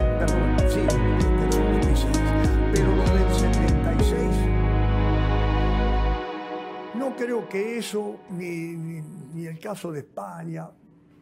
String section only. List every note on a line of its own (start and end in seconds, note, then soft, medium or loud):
0.00 3.97 G#3 medium
0.00 1.83 B3 medium
0.00 3.99 D#4 medium
0.00 2.81 F#4 medium
0.00 0.35 C#5 medium
2.24 3.99 A#4 medium
2.53 3.99 C#5 medium
3.98 7.53 G#3 medium
4.08 7.53 D#4 medium
4.50 7.54 F#4 medium
4.57 7.53 B4 medium